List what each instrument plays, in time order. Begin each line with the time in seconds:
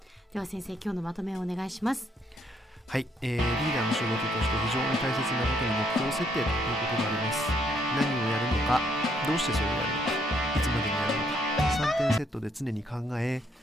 1.34 closed hi-hat
1.86 closed hi-hat
2.37 closed hi-hat
2.88 closed hi-hat
3.39 distorted electric guitar A2 E3 A3, kick, open hi-hat
3.64 distorted electric guitar A2 E3 A3
3.89 distorted electric guitar A2 E3 A3, snare, open hi-hat
4.15 distorted electric guitar A2 E3 A3
4.40 distorted electric guitar A2 E3 A3, kick, open hi-hat
4.66 distorted electric guitar A2 E3 A3
4.91 distorted electric guitar A2 E3 A3, snare, open hi-hat
5.18 distorted electric guitar A2 E3 A3
5.43 distorted electric guitar A2 E3 A3, kick, open hi-hat
5.69 distorted electric guitar A2 E3 A3
5.95 distorted electric guitar A2 E3 A3, snare, open hi-hat
6.21 distorted electric guitar A2 E3 A3
6.46 distorted electric guitar A2 E3 A3, kick, open hi-hat
6.72 distorted electric guitar A2 E3 A3
6.97 distorted electric guitar A2 E3 A3, snare, open hi-hat
7.23 distorted electric guitar D3 A3 D4
7.48 distorted electric guitar D3 A3 D4, kick, open hi-hat
7.74 distorted electric guitar D3 A3 D4
7.99 distorted electric guitar D3 A3 D4, snare, open hi-hat
8.26 distorted electric guitar D3 A3 D4
8.51 distorted electric guitar D3 A3 D4, kick, open hi-hat
8.77 distorted electric guitar D3 A3 D4
9.02 distorted electric guitar D3 A3 D4, snare, open hi-hat
9.28 distorted electric guitar D3 A3 D4
9.54 distorted electric guitar D3 A3 D4, kick, open hi-hat
9.80 distorted electric guitar D3 A3 D4
10.05 distorted electric guitar D3 A3 D4, snare, open hi-hat
10.31 distorted electric guitar D3 A3 D4, kick
10.56 distorted electric guitar D3 A3 D4, kick, open hi-hat
10.82 distorted electric guitar D3 A3 D4
11.08 distorted electric guitar D3 A3 D4, snare, open hi-hat
11.34 distorted electric guitar D3 A3 D4
11.59 fingered electric bass D2, distorted electric guitar D3 A3, lead electric guitar F#5, kick, crash
11.71 muted fingered electric bass stroke, muted distorted electric guitar stroke
11.84 lead electric guitar E5, open hi-hat
12.09 fingered electric bass A2, distorted electric guitar A3 E4, snare, open hi-hat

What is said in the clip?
では先生今日のまとめをお願いします。はい、えー、リーダーの仕事として非常に大切なことに目標設定ということがあります。何をやるのかどうしてそれをやるのかいつまでにやるのか。3点セットで常に考え